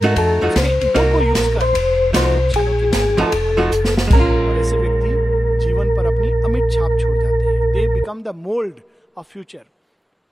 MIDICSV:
0, 0, Header, 1, 5, 480
1, 0, Start_track
1, 0, Key_signature, -5, "minor"
1, 0, Tempo, 394737
1, 1161, Time_signature, 4, 2, 24, 8
1, 11682, End_track
2, 0, Start_track
2, 0, Title_t, "Tonewheel organ"
2, 0, Program_c, 0, 16
2, 0, Note_on_c, 0, 70, 83
2, 176, Note_off_c, 0, 70, 0
2, 221, Note_on_c, 0, 69, 87
2, 699, Note_on_c, 0, 72, 83
2, 705, Note_off_c, 0, 69, 0
2, 1176, Note_on_c, 0, 70, 92
2, 1184, Note_off_c, 0, 72, 0
2, 1451, Note_off_c, 0, 70, 0
2, 1465, Note_on_c, 0, 70, 96
2, 1912, Note_off_c, 0, 70, 0
2, 1964, Note_on_c, 0, 72, 98
2, 2563, Note_off_c, 0, 72, 0
2, 2626, Note_on_c, 0, 72, 76
2, 3060, Note_off_c, 0, 72, 0
2, 3113, Note_on_c, 0, 68, 82
2, 3567, Note_off_c, 0, 68, 0
2, 3581, Note_on_c, 0, 68, 81
2, 3885, Note_off_c, 0, 68, 0
2, 3903, Note_on_c, 0, 69, 75
2, 4795, Note_off_c, 0, 69, 0
2, 5025, Note_on_c, 0, 70, 75
2, 9775, Note_off_c, 0, 70, 0
2, 11682, End_track
3, 0, Start_track
3, 0, Title_t, "Hollow-body jazz guitar"
3, 0, Program_c, 1, 26
3, 44, Note_on_c, 1, 57, 82
3, 45, Note_on_c, 1, 63, 85
3, 50, Note_on_c, 1, 66, 88
3, 485, Note_off_c, 1, 57, 0
3, 486, Note_off_c, 1, 63, 0
3, 488, Note_off_c, 1, 66, 0
3, 501, Note_on_c, 1, 53, 60
3, 508, Note_on_c, 1, 57, 69
3, 513, Note_on_c, 1, 63, 63
3, 521, Note_on_c, 1, 66, 72
3, 661, Note_off_c, 1, 53, 0
3, 664, Note_off_c, 1, 57, 0
3, 667, Note_off_c, 1, 63, 0
3, 670, Note_off_c, 1, 66, 0
3, 1148, Note_on_c, 1, 58, 64
3, 1151, Note_on_c, 1, 63, 71
3, 1158, Note_on_c, 1, 66, 69
3, 1431, Note_off_c, 1, 58, 0
3, 1432, Note_off_c, 1, 63, 0
3, 1435, Note_off_c, 1, 66, 0
3, 2593, Note_on_c, 1, 53, 63
3, 2601, Note_on_c, 1, 57, 58
3, 2602, Note_on_c, 1, 63, 58
3, 2609, Note_on_c, 1, 66, 66
3, 2872, Note_off_c, 1, 53, 0
3, 2876, Note_off_c, 1, 57, 0
3, 2877, Note_off_c, 1, 63, 0
3, 2880, Note_off_c, 1, 66, 0
3, 3859, Note_on_c, 1, 53, 74
3, 3867, Note_on_c, 1, 57, 73
3, 3873, Note_on_c, 1, 66, 76
3, 3874, Note_on_c, 1, 63, 78
3, 4018, Note_off_c, 1, 53, 0
3, 4022, Note_off_c, 1, 57, 0
3, 4025, Note_off_c, 1, 63, 0
3, 4025, Note_off_c, 1, 66, 0
3, 4342, Note_on_c, 1, 53, 59
3, 4346, Note_on_c, 1, 57, 66
3, 4352, Note_on_c, 1, 63, 68
3, 4357, Note_on_c, 1, 66, 65
3, 4499, Note_off_c, 1, 53, 0
3, 4501, Note_off_c, 1, 57, 0
3, 4504, Note_off_c, 1, 63, 0
3, 4507, Note_off_c, 1, 66, 0
3, 4956, Note_on_c, 1, 56, 61
3, 5039, Note_on_c, 1, 61, 71
3, 5100, Note_on_c, 1, 65, 70
3, 10641, Note_off_c, 1, 56, 0
3, 10682, Note_off_c, 1, 61, 0
3, 10713, Note_off_c, 1, 65, 0
3, 11682, End_track
4, 0, Start_track
4, 0, Title_t, "Tonewheel organ"
4, 0, Program_c, 2, 16
4, 0, Note_on_c, 2, 44, 87
4, 183, Note_off_c, 2, 44, 0
4, 191, Note_on_c, 2, 41, 81
4, 481, Note_off_c, 2, 41, 0
4, 515, Note_on_c, 2, 41, 37
4, 600, Note_off_c, 2, 41, 0
4, 678, Note_on_c, 2, 37, 95
4, 965, Note_off_c, 2, 37, 0
4, 991, Note_on_c, 2, 37, 38
4, 1077, Note_off_c, 2, 37, 0
4, 1157, Note_on_c, 2, 36, 83
4, 1624, Note_off_c, 2, 36, 0
4, 1635, Note_on_c, 2, 34, 81
4, 2103, Note_off_c, 2, 34, 0
4, 2117, Note_on_c, 2, 29, 79
4, 2584, Note_off_c, 2, 29, 0
4, 2599, Note_on_c, 2, 36, 88
4, 3065, Note_off_c, 2, 36, 0
4, 3076, Note_on_c, 2, 34, 78
4, 3543, Note_off_c, 2, 34, 0
4, 3550, Note_on_c, 2, 32, 78
4, 3838, Note_off_c, 2, 32, 0
4, 3853, Note_on_c, 2, 32, 37
4, 3942, Note_off_c, 2, 32, 0
4, 4033, Note_on_c, 2, 29, 79
4, 4501, Note_off_c, 2, 29, 0
4, 4512, Note_on_c, 2, 30, 85
4, 4980, Note_off_c, 2, 30, 0
4, 4988, Note_on_c, 2, 34, 80
4, 9757, Note_off_c, 2, 34, 0
4, 11682, End_track
5, 0, Start_track
5, 0, Title_t, "Drums"
5, 28, Note_on_c, 9, 51, 44
5, 149, Note_off_c, 9, 51, 0
5, 198, Note_on_c, 9, 51, 62
5, 199, Note_on_c, 9, 36, 23
5, 319, Note_off_c, 9, 51, 0
5, 320, Note_off_c, 9, 36, 0
5, 678, Note_on_c, 9, 38, 67
5, 678, Note_on_c, 9, 44, 54
5, 678, Note_on_c, 9, 51, 68
5, 680, Note_on_c, 9, 36, 28
5, 800, Note_off_c, 9, 38, 0
5, 800, Note_off_c, 9, 44, 0
5, 800, Note_off_c, 9, 51, 0
5, 802, Note_off_c, 9, 36, 0
5, 988, Note_on_c, 9, 51, 42
5, 1110, Note_off_c, 9, 51, 0
5, 1162, Note_on_c, 9, 36, 19
5, 1163, Note_on_c, 9, 51, 64
5, 1283, Note_off_c, 9, 36, 0
5, 1284, Note_off_c, 9, 51, 0
5, 1642, Note_on_c, 9, 36, 21
5, 1642, Note_on_c, 9, 38, 60
5, 1642, Note_on_c, 9, 44, 56
5, 1642, Note_on_c, 9, 51, 60
5, 1764, Note_off_c, 9, 36, 0
5, 1764, Note_off_c, 9, 38, 0
5, 1764, Note_off_c, 9, 44, 0
5, 1764, Note_off_c, 9, 51, 0
5, 1950, Note_on_c, 9, 51, 44
5, 2072, Note_off_c, 9, 51, 0
5, 2122, Note_on_c, 9, 36, 22
5, 2128, Note_on_c, 9, 51, 62
5, 2244, Note_off_c, 9, 36, 0
5, 2250, Note_off_c, 9, 51, 0
5, 2602, Note_on_c, 9, 36, 21
5, 2605, Note_on_c, 9, 38, 67
5, 2605, Note_on_c, 9, 44, 60
5, 2605, Note_on_c, 9, 51, 70
5, 2723, Note_off_c, 9, 36, 0
5, 2727, Note_off_c, 9, 38, 0
5, 2727, Note_off_c, 9, 44, 0
5, 2727, Note_off_c, 9, 51, 0
5, 3082, Note_on_c, 9, 36, 23
5, 3084, Note_on_c, 9, 51, 60
5, 3203, Note_off_c, 9, 36, 0
5, 3205, Note_off_c, 9, 51, 0
5, 3558, Note_on_c, 9, 36, 23
5, 3558, Note_on_c, 9, 38, 64
5, 3558, Note_on_c, 9, 44, 51
5, 3558, Note_on_c, 9, 51, 58
5, 3679, Note_off_c, 9, 36, 0
5, 3679, Note_off_c, 9, 38, 0
5, 3679, Note_off_c, 9, 44, 0
5, 3679, Note_off_c, 9, 51, 0
5, 3867, Note_on_c, 9, 51, 43
5, 3988, Note_off_c, 9, 51, 0
5, 4038, Note_on_c, 9, 36, 19
5, 4039, Note_on_c, 9, 51, 62
5, 4159, Note_off_c, 9, 36, 0
5, 4160, Note_off_c, 9, 51, 0
5, 4519, Note_on_c, 9, 44, 52
5, 4641, Note_off_c, 9, 44, 0
5, 4676, Note_on_c, 9, 38, 54
5, 4797, Note_off_c, 9, 38, 0
5, 4833, Note_on_c, 9, 38, 73
5, 4955, Note_off_c, 9, 38, 0
5, 4992, Note_on_c, 9, 49, 78
5, 4993, Note_on_c, 9, 36, 92
5, 5114, Note_off_c, 9, 36, 0
5, 5114, Note_off_c, 9, 49, 0
5, 11682, End_track
0, 0, End_of_file